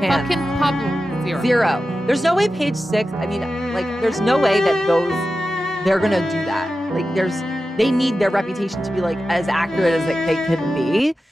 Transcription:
Already playing: E3 G3 A#3
0.07 B1 C#4
0.35 F#3
0.61 D#3
0.86 F#3
1.11 D#3 B3
1.38 F#3
1.64 G3
1.89 F#3
2.14 G3
2.39 F#3
2.65 D#3
2.89 F#3
3.11 E2 B3
4.14 E3 G3 B3 G4
5.09 E3 G3 B3 F#4
5.99 G2 E4
6.68 D4
6.90 E3 G3 B3 C4
7.81 E3 G3 B3
8.73 C2 G3
9.70 E3 G3 C4 E4
10.59 E3 G3 C4 D4

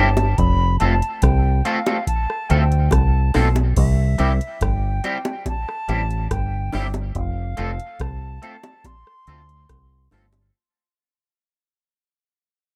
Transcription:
Already playing: G1 A5
0.17 muted clean electric guitar stroke, closed hi-hat, high bongo
0.38 F1 B5, kick, closed hi-hat
0.79 F1 A3 C4 F4 A4 A5, closed hi-hat
1.02 closed hi-hat
1.22 C2 G5, kick, cross-stick, closed hi-hat
1.65 A3 C4 F4 A4 F5, closed hi-hat
1.86 A3 C4 F4 A4, closed hi-hat, high bongo
2.07 A5, kick, closed hi-hat
2.30 cross-stick
2.49 D2 A3 C4 F4 A4 G5, closed hi-hat
2.72 closed hi-hat
2.91 C2 A5, kick, cross-stick, closed hi-hat, high bongo
3.34 B1 A3 C4 F4 A4, cross-stick, open hi-hat, low bongo
3.56 muted clean electric guitar stroke, closed hi-hat, high bongo
3.76 C2 E5, kick, closed hi-hat, crash
4.18 C2 G3 C4 E4 G4, closed hi-hat
4.41 closed hi-hat
4.61 G1 G5, kick, cross-stick, closed hi-hat
5.04 G3 C4 E4 G4, closed hi-hat
5.25 closed hi-hat, high bongo
5.46 A5, kick, closed hi-hat, high bongo
5.68 muted clean electric guitar stroke, cross-stick
5.88 A1 G3 C4 E4 G4, closed hi-hat
6.11 closed hi-hat
6.31 G1 G5, kick, cross-stick, closed hi-hat
6.73 G1 G3 C4 E4 G4, cross-stick, open hi-hat, low bongo
6.94 closed hi-hat, high bongo
7.15 F1 F5, kick, closed hi-hat
7.57 F1 A3 C4 F4 A4, closed hi-hat
7.80 closed hi-hat
8.00 C2 A5, kick, cross-stick, closed hi-hat
8.42 A3 C4 F4 A4, closed hi-hat
8.63 closed hi-hat, high bongo
8.84 C6, kick, closed hi-hat, high bongo
9.07 cross-stick
9.27 D2 A3 C4 F4 A4, closed hi-hat
9.49 closed hi-hat
9.69 C2, kick, cross-stick, closed hi-hat
10.11 G1 A3 C4 F4 A4, cross-stick, open hi-hat, low bongo
10.33 closed hi-hat, high bongo

